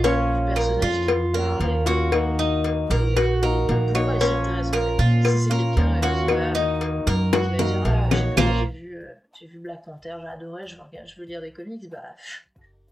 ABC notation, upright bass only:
X:1
M:4/4
L:1/8
Q:1/4=115
K:Bbm
V:1 name="Upright bass" clef=bass
B,,,3 F,,3 E,,2- | E,,3 B,,,3 B,,,2- | B,,,3 B,,3 E,,2- | E,,3 G,,3 B,,,2 |
B,,, z6 z |]